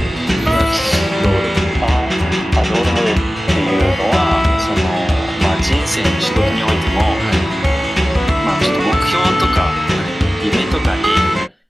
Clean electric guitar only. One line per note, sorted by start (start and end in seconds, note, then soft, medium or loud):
0.00 0.14 E2 medium
0.00 0.14 B2 loud
0.16 0.27 E2 medium
0.16 0.28 B2 medium
0.28 0.45 E2 medium
0.28 0.46 C#3 loud
0.47 0.59 E2 medium
0.47 0.60 C#3 loud
0.61 0.77 A2 medium
0.61 0.78 E3 medium
0.80 0.91 A2 medium
0.80 0.92 E3 medium
0.92 1.09 A2 medium
0.92 1.10 F#3 loud
1.11 1.23 A2 medium
1.11 1.24 F#3 medium
1.24 1.41 A2 medium
1.24 1.41 E3 loud
1.42 1.55 A2 medium
1.42 1.55 E3 medium
1.56 1.73 A2 medium
1.56 1.73 F#3 medium
1.75 1.87 A2 medium
1.75 1.87 F#3 medium
1.89 2.05 A2 medium
1.89 2.06 E3 loud
2.07 2.19 A2 medium
2.07 2.19 E3 medium
2.21 2.38 A2 medium
2.21 2.38 F#3 medium
2.39 2.51 A2 medium
2.39 2.51 F#3 medium
2.52 2.69 A2 medium
2.52 2.70 E3 medium
2.71 2.83 A2 medium
2.71 2.83 E3 medium
2.85 3.01 A2 medium
2.85 3.02 F#3 medium
3.03 3.15 A2 medium
3.03 3.15 F#3 medium
3.17 3.33 A2 medium
3.17 3.33 E3 loud
3.34 3.47 A2 medium
3.34 3.47 E3 medium
3.48 3.65 A2 medium
3.48 3.65 F#3 medium
3.66 3.78 A2 medium
3.66 3.79 F#3 medium
3.80 3.97 A2 medium
3.80 3.97 E3 medium
3.99 4.10 A2 medium
3.99 4.11 E3 medium
4.11 4.29 A2 medium
4.11 4.29 F#3 loud
4.30 4.42 A2 medium
4.30 4.43 F#3 medium
4.44 4.61 A2 medium
4.44 4.61 E3 medium
4.63 4.75 A2 medium
4.63 4.75 E3 medium
4.76 4.93 A2 medium
4.76 4.93 F#3 medium
4.95 5.07 A2 medium
4.95 5.07 F#3 medium
5.08 5.25 A2 medium
5.08 5.25 E3 medium
5.26 5.39 A2 medium
5.26 5.39 E3 medium
5.41 5.57 A2 medium
5.41 5.57 F#3 medium
5.59 5.71 A2 medium
5.59 5.71 F#3 loud
5.72 5.89 A2 medium
5.72 5.89 E3 loud
5.91 6.03 A2 medium
5.91 6.03 E3 medium
6.05 6.21 A2 medium
6.05 6.22 F#3 loud
6.24 6.35 A2 medium
6.24 6.36 F#3 medium
6.37 6.53 A2 medium
6.37 6.53 E3 medium
6.55 6.67 A2 medium
6.55 6.67 E3 medium
6.68 6.85 A2 medium
6.68 6.85 F#3 medium
6.87 6.99 A2 medium
6.87 6.99 F#3 medium
7.00 7.17 A2 medium
7.00 7.17 E3 loud
7.19 7.31 A2 medium
7.19 7.31 E3 medium
7.32 7.49 A2 medium
7.32 7.49 F#3 medium
7.50 7.63 A2 medium
7.50 7.63 F#3 medium
7.64 7.81 A2 medium
7.64 7.81 E3 medium
7.83 7.95 A2 medium
7.83 7.95 E3 medium
7.96 8.13 A2 medium
7.96 8.13 F#3 loud
8.15 8.27 A2 medium
8.15 8.27 F#3 medium
8.28 8.45 D3 medium
8.28 8.45 A3 medium
8.47 8.59 D3 medium
8.47 8.59 A3 medium
8.61 8.77 D3 medium
8.61 8.78 B3 medium
8.79 8.91 D3 medium
8.79 8.92 B3 medium
8.93 9.09 D3 medium
8.93 9.10 A3 medium
9.11 9.23 D3 medium
9.11 9.23 A3 medium
9.25 9.41 D3 medium
9.25 9.42 B3 loud
9.43 9.55 D3 medium
9.43 9.56 B3 medium
9.57 9.74 D#3 medium
9.57 9.74 A#3 loud
9.76 9.88 D#3 medium
9.76 9.88 A#3 medium
9.89 10.05 D#3 medium
9.89 10.06 C4 medium
10.07 10.19 D#3 medium
10.07 10.19 C4 medium
10.20 10.37 D#3 medium
10.20 10.38 A#3 medium
10.39 10.51 D#3 medium
10.39 10.52 A#3 medium
10.52 10.69 D#3 medium
10.52 10.69 C4 loud
10.71 10.83 D#3 medium
10.71 10.84 C4 medium
10.85 11.02 A2 medium
10.85 11.02 E3 loud
11.03 11.15 A2 medium
11.03 11.15 E3 medium
11.16 11.33 A2 medium
11.16 11.33 F#3 medium
11.35 11.47 A2 medium
11.35 11.47 F#3 medium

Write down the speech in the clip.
ニュアンスなんだろう？ロールモデル。ああ、ロールモデルっていうのは、その、まあ人生に仕事においても、はい。まあちょっと目標とかはい。夢とかに、はい。